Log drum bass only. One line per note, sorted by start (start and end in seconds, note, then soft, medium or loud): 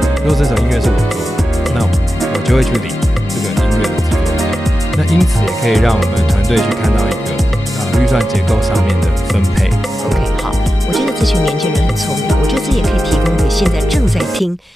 0.02 0.53 C2 medium
0.57 0.82 C2 medium
1.39 1.77 D#2 loud
1.80 2.17 F2 medium
3.98 4.40 D#2 loud
4.39 4.89 F2 loud
4.93 5.18 F2 medium
5.75 6.13 F2 loud
6.17 6.53 D#2 medium
8.35 8.72 F2 loud
8.75 9.26 F2 loud
9.30 9.55 F2 medium
10.12 10.49 F1 loud
10.53 10.90 G#1 medium
12.71 13.08 F1 medium
13.11 13.62 G#1 medium
13.66 13.91 G#1 loud